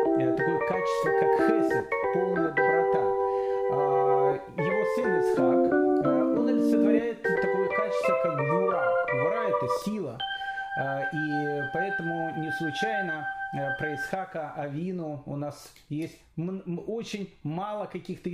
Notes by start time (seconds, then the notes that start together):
0.05 E4 G4
0.40 G4 A#4
0.61 A#4 D5
0.73 A#4 C#5
1.06 G4 A#4
1.39 E4 G4
1.71 G4 A#4
1.92 A#4 C#5
2.04 G4 B4
2.36 E4 G4
2.57 G4 B4
4.58 A4 C#5
4.70 A4 C5
5.04 F#4 A4
5.37 C4 F4
5.72 D4 F#4
6.05 C4 E4
6.37 A#3 D4
7.24 G4 A#4
7.37 G4 B4
7.71 B4 D5
8.04 C5 E5
8.38 A#4 D5
8.71 C5 F5
9.08 B4 D5
10.20 G5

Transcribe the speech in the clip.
такое качество, как хесед, полная доброта. Его сын Ицхак, э, он олицетворяет такое качество, как гвура. Гвура– это сила. Э, и поэтому не случайно э, про Исхака Авину у нас есть очень мало каких-то